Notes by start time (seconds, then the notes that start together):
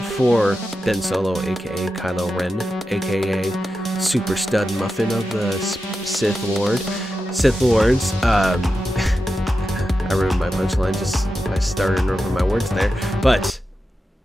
Already playing: F#3 F#4, riser
0.10 G4
0.31 G3
0.42 A3
0.52 G3
0.62 A3
0.73 F#3 F#4, kick, closed hi-hat, riser
0.83 F#3, cross-stick, closed hi-hat
0.94 open hi-hat
1.04 F#3, closed hi-hat
1.14 F#3, kick, cross-stick, closed hi-hat
1.25 closed hi-hat
1.35 F#3, open hi-hat
1.46 F#3, closed hi-hat
1.56 kick, cross-stick, closed hi-hat
1.67 F#3, closed hi-hat
1.77 F#3, open hi-hat
1.87 cross-stick, closed hi-hat
1.98 F#3, kick, closed hi-hat
2.08 F#3, closed hi-hat
2.19 open hi-hat
2.29 F#3, cross-stick, closed hi-hat
2.39 F#3, kick, closed hi-hat
2.50 closed hi-hat
2.60 F#3, cross-stick, open hi-hat
2.71 F#3, closed hi-hat
2.81 kick, closed hi-hat
2.92 F#3, closed hi-hat
3.02 F#3, cross-stick, open hi-hat
3.12 closed hi-hat
3.23 F#3, kick, closed hi-hat
3.33 F#3, cross-stick, closed hi-hat
3.44 open hi-hat
3.54 F#3, closed hi-hat
3.64 F#3, kick, closed hi-hat
3.75 cross-stick, closed hi-hat
3.85 F#3, open hi-hat
3.96 F#3, closed hi-hat
4.06 kick, closed hi-hat
4.17 G3, closed hi-hat
4.27 G3, open hi-hat
4.37 closed hi-hat
4.48 G3, kick, closed hi-hat
4.58 G3, closed hi-hat
4.69 open hi-hat
4.79 G3, closed hi-hat
4.89 kick, closed hi-hat
5.00 G3, closed hi-hat
5.10 G3, open hi-hat
5.21 closed hi-hat
5.31 G3, kick, closed hi-hat
5.42 G3, closed hi-hat
5.52 open hi-hat
5.62 G3, closed hi-hat
5.73 kick, closed hi-hat
5.83 G3, closed hi-hat
5.94 G3, kick, open hi-hat
6.04 closed hi-hat
6.14 kick, closed hi-hat
6.25 G3, closed hi-hat
6.35 G3, kick, open hi-hat
6.46 closed hi-hat
6.56 kick, closed hi-hat
6.66 G3, kick, closed hi-hat
6.77 kick, open hi-hat
6.87 G3, kick, closed hi-hat
7.19 high tom
7.29 mid tom
7.39 F#3 F#4, kick, closed hi-hat, crash, downlifter
7.50 F#1 F#3, cross-stick, closed hi-hat
7.60 F#1, open hi-hat
7.71 F#1 F#3, closed hi-hat
7.81 F#3, kick, cross-stick, clap, closed hi-hat
7.91 F#1, closed hi-hat
8.02 F#1 F#3, open hi-hat
8.12 G1 F#3, closed hi-hat
8.23 kick, cross-stick, closed hi-hat
8.33 F#1 F#3, closed hi-hat
8.44 F#1 F#3, open hi-hat
8.54 F#1, cross-stick, closed hi-hat
8.64 F#3, kick, clap, closed hi-hat
8.75 A#1 F#3, closed hi-hat
8.85 A#1, open hi-hat
8.96 A#1 F#3, cross-stick
9.06 F#3, kick, closed hi-hat
9.16 F#1, closed hi-hat
9.27 F#1 F#3, cross-stick, open hi-hat
9.37 F#1 F#3, closed hi-hat
9.48 kick, clap, closed hi-hat
9.58 F#1 F#3, closed hi-hat
9.69 F#1 F#3, cross-stick, open hi-hat
9.79 F#1, closed hi-hat
9.89 F#3, kick, closed hi-hat
10.00 F#1 F#3, cross-stick, closed hi-hat
10.10 F#1, open hi-hat
10.21 F#1 F#3, closed hi-hat
10.31 F#3, kick, clap, closed hi-hat
10.42 G1, cross-stick, closed hi-hat
10.52 G1 F#3, open hi-hat
10.62 G1 F#3
10.73 kick, cross-stick, closed hi-hat
10.83 G1 G3, closed hi-hat
10.94 G1 G3, open hi-hat
11.04 G1
11.14 G3, kick, cross-stick, clap, closed hi-hat
11.25 G1 G3, closed hi-hat
11.35 G1, open hi-hat
11.46 A1 G3, cross-stick
11.56 G3, kick, closed hi-hat
11.67 G1, closed hi-hat
11.77 G1 G3, open hi-hat
11.87 G1 G3, cross-stick, closed hi-hat
11.98 kick, clap, closed hi-hat
12.08 B1 G3, closed hi-hat
12.19 B1 G3, cross-stick, open hi-hat
12.29 B1
12.39 G3, kick, closed hi-hat
12.50 G1 G3, closed hi-hat
12.60 G1, cross-stick, open hi-hat
12.71 G1 G3, closed hi-hat
12.81 G3, kick, clap, closed hi-hat
12.91 A1, cross-stick, closed hi-hat
13.02 A1 G3, open hi-hat
13.12 A1 G3, closed hi-hat
13.23 kick, closed hi-hat
13.33 G1 G3, cross-stick, closed hi-hat
13.44 G1 G4, clap, open hi-hat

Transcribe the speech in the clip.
for Ben Solo, aka Kylo Ren, aka Super Stud Muffin of the Sith Lord, Sith Lords. Um, I ruined my punchline just by starting over my words there, but